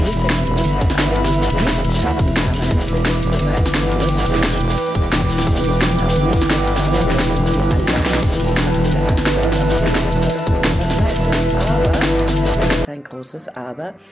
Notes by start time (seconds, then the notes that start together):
Already playing: E1 E3 E4 B4 E5 B5
0.04 snare
0.12 E1, closed hi-hat, ride, shaker
0.21 ride
0.29 snare, closed hi-hat, ride
0.47 E1, closed hi-hat, ride, shaker
0.56 snare
0.64 G1, closed hi-hat, ride
0.81 kick, closed hi-hat, ride, shaker
0.90 snare
0.98 snare, closed hi-hat, ride
1.15 closed hi-hat, ride, shaker
1.24 snare
1.33 closed hi-hat, ride
1.41 snare, shaker
1.50 E1, closed hi-hat, ride, shaker
1.59 snare
1.67 snare, closed hi-hat, ride
1.85 E1, closed hi-hat, ride, shaker
1.94 snare
2.02 D2, closed hi-hat, ride
2.10 ride
2.19 E1, kick, closed hi-hat, ride, shaker
2.27 ride
2.36 snare, closed hi-hat, ride
2.45 kick
2.54 snare, closed hi-hat, open hi-hat, shaker
2.62 snare
2.71 E1 D6, kick, closed hi-hat, ride
2.79 snare
2.88 E1, closed hi-hat, ride, shaker
2.97 ride
3.05 snare, closed hi-hat, ride
3.23 E1 G5, closed hi-hat, ride, shaker
3.32 snare
3.39 G1, closed hi-hat, ride
3.57 kick, closed hi-hat, ride, shaker
3.66 snare
3.74 snare, closed hi-hat, ride
3.92 closed hi-hat, ride, shaker
4.00 snare
4.09 closed hi-hat, ride
4.17 snare
4.26 E1, closed hi-hat, ride, shaker
4.35 snare
4.43 snare, closed hi-hat, ride
4.61 E1, closed hi-hat, ride, shaker
4.69 snare
4.78 closed hi-hat, ride
4.86 ride
4.95 E1, kick, closed hi-hat, ride, shaker
5.04 ride
5.12 E1, snare, closed hi-hat, ride
5.21 kick
5.29 snare, closed hi-hat, open hi-hat, shaker
5.38 snare
5.47 E1, kick, closed hi-hat, ride
5.55 snare
5.64 E1, closed hi-hat, ride, shaker
5.73 ride
5.81 snare, closed hi-hat, ride
5.98 E1, closed hi-hat, ride, shaker
6.08 snare
6.16 G1, closed hi-hat, ride
6.33 kick, closed hi-hat, ride, shaker
6.42 snare
6.50 snare, closed hi-hat, ride
6.67 closed hi-hat, ride, shaker
6.76 snare
6.85 closed hi-hat, ride
6.93 snare, shaker
7.01 E1, closed hi-hat, ride, shaker
7.11 snare
7.19 snare, closed hi-hat, ride
7.28 shaker
7.36 E1, closed hi-hat, ride, shaker
7.45 snare
7.54 G1, closed hi-hat, ride
7.62 ride, shaker
7.71 kick, closed hi-hat, ride, shaker
7.79 ride
7.88 B1, snare, closed hi-hat
7.97 kick, snare, ride, shaker
8.05 snare, closed hi-hat, ride, shaker
8.14 snare
8.22 E1 A5, kick, closed hi-hat, crash, ride
8.31 snare
8.40 E1, closed hi-hat, ride, shaker
8.48 ride
8.57 snare, closed hi-hat, ride
8.74 E1 E5, closed hi-hat, ride, shaker
8.83 snare
8.91 G1, closed hi-hat, ride
9.09 kick, closed hi-hat, ride, shaker
9.17 snare
9.26 snare, closed hi-hat, ride
9.43 closed hi-hat, ride, shaker
9.52 snare
9.61 closed hi-hat, ride
9.69 snare
9.78 E1, closed hi-hat, ride, shaker
9.86 snare
9.95 snare, closed hi-hat, ride
10.12 E1, closed hi-hat, ride, shaker
10.21 snare
10.30 closed hi-hat, ride
10.38 ride
10.47 E1, kick, closed hi-hat, ride, shaker
10.55 ride
10.64 E1, snare, closed hi-hat, ride
10.73 kick
10.81 snare, closed hi-hat, open hi-hat, shaker
10.90 snare
10.98 E1, kick, closed hi-hat, ride
11.08 snare
11.16 E1, closed hi-hat, ride, shaker
11.25 ride
11.33 snare, closed hi-hat, ride
11.50 E1, closed hi-hat, ride, shaker
11.59 snare
11.67 G1, closed hi-hat, ride
11.85 kick, closed hi-hat, ride, shaker
11.93 snare
12.02 snare, closed hi-hat, ride
12.19 closed hi-hat, ride, shaker
12.28 snare
12.36 closed hi-hat, ride
12.45 snare, shaker
12.54 E1, closed hi-hat, ride, shaker
12.62 snare
12.71 snare, closed hi-hat, ride